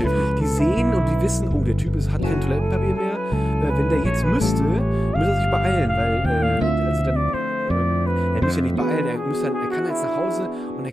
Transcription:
<<
  \new Staff \with { instrumentName = "Flugelhorn" } { \time 6/8 \key a \major \tempo 4. = 55 b'8 a'16 e'4. r8. | fis'8 a'8 a'16 b'16 a'8 b'8 cis''16 b'16 | a'8 cis''8 eis''4 eis''8 g''16 eis''16 | e''8. d''16 c''8 d''8 b'8 c''16 r16 |
b'8 gis'8 gis'16 fis'16 e'4 r8 | }
  \new Staff \with { instrumentName = "Tonewheel organ" } { \time 6/8 \key a \major r2. | <fis e' a' gis''>2. | <a cis' g'>2. | <d f c' e''>2. |
<e d' fis' gis'>2. | }
  \new Staff \with { instrumentName = "FM electric piano" } { \time 6/8 \key a \major <cis eis cis' e' a' b'>2. | <fis cis' e' a' gis''>2. | <a, g a cis' eis' g'>2. | <d a c' e' f'>2. |
<e b d' fis' gis'>2. | }
  \new Staff \with { instrumentName = "Fretless electric bass" } { \clef bass \time 6/8 \key a \major cis,4 b,,4 g,,8 g,,8 | fis,,4 r8 cis,4 bes,,8 | a,,4 g,,4 eis,,8 dis,8 | d,4 r8 f,4 f,8 |
r2. | }
>>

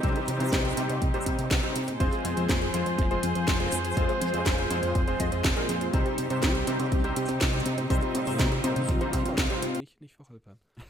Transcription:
<<
  \new Staff \with { instrumentName = "String section" } { \time 4/4 \key c \minor \tempo 4 = 122 << { g'1 | <f c''>1~ | <f c''>1 | g'1 |
f'1 | } \\ { <c' ees'>1 | <f' aes'>1~ | <f' aes'>1 | <c' ees'>1~ |
<c' ees'>1 | } >> }
  \new Staff \with { instrumentName = "Synth arpeggio sound" } { \time 4/4 \key c \minor c'16 g'16 c'16 c''16 c'16 g'16 c'16 c''16 c'16 g'16 c'16 c''16 c'16 g'16 c'16 c''16 | c'16 aes'16 c'16 c''16 c'16 aes'16 c'16 c''16 c'16 aes'16 c'16 c''16 c'16 aes'16 c'16 c''16 | c'16 aes'16 c'16 c''16 c'16 aes'16 c'16 c''16 c'16 aes'16 c'16 c''16 c'16 aes'16 c'16 c''16 | c'16 g'16 c'16 c''16 c'16 g'16 c'16 c''16 c'16 g'16 c'16 c''16 c'16 g'16 c'16 c''16 |
c'16 g'16 c'16 c''16 c'16 g'16 c'16 c''16 c'16 g'16 c'16 c''16 c'16 g'16 c'16 c''16 | }
  \new Staff \with { instrumentName = "Electric grand piano" } { \time 4/4 \key c \minor <c g c' ees' c''>8. <c g c' ees' c''>8. <c g c' ees' c''>8 r16 <c g c' ees' c''>8 r8 <c g c' ees' c''>16 r8 | <aes c' f' c''>8. <aes c' f' c''>8. <aes c' f' c''>8 r16 <aes c' f' c''>8 r8 <aes c' f' c''>16 r8 | <aes c' f' c''>8. <aes c' f' c''>8. <aes c' f' c''>8 r16 <aes c' f' c''>16 <aes c' f' ees''>8 r16 <aes c' f' bes'>16 <aes c' f' c''>8 | <c g c' ees' c''>8. <c g c' ees' c''>8. <c g c' ees' c''>8 r16 <c g c' ees' c''>8 r8 <c g c' ees' c''>16 r8 |
<c g c' ees' c''>8. <c g c' ees' c''>8. <c g c' ees' c''>8 r16 <c g c' ees' c''>8 r8 <c g c' ees' c''>16 r8 | }
  \new Staff \with { instrumentName = "Analog synth bass" } { \clef bass \time 4/4 \key c \minor c,16 r16 c16 c16 c,8 c16 c16 c,16 r16 c16 c16 c,16 r16 c8 | f,,16 r16 f,16 f,16 f,,8 f,16 f,16 f,,8 f,16 f,16 f,,8 f,8 | f,,16 r16 f,16 f,16 f,,8 f,16 f,16 f,,8 f,16 f,16 f,,16 r16 f,8 | c,16 r16 c16 c16 c,8 c16 c16 c,8 c16 c16 c,8 c8 |
c,16 r16 c16 c16 c,8 c16 c16 c,16 r16 c16 c16 c,16 r16 c8 | }
  \new DrumStaff \with { instrumentName = "Drums" } \drummode { \time 4/4 <hh bd>16 hh16 hh16 hh16 <hh bd sn>16 hh16 hh16 hh16 <hh bd>16 hh16 <hh bd>16 hh16 <hh bd sn>16 hh16 hh16 hh16 | <hh bd>16 hh16 hh16 hh16 <hh bd sn>16 hh16 hh16 hh16 <hh bd>16 hh16 hh16 hh16 <hh bd sn>16 hh16 hh16 hh16 | <hh bd>16 hh16 hh16 hh16 <hh bd sn>16 hh16 hh16 hh16 <hh bd>16 hh16 <hh bd>16 hh16 <hh bd sn>16 hh16 hh16 hh16 | <hh bd>16 hh16 hh16 hh16 <hh bd sn>16 hh16 hh16 hh16 <hh bd>16 hh16 hh16 hh16 <hh bd sn>16 hh16 hh16 hh16 |
<hh bd>16 hh16 hh16 hh16 <hh bd sn>16 hh16 hh16 hh16 <hh bd>16 hh16 <hh bd>16 hh16 <hh bd sn>16 hh16 hh16 hh16 | }
>>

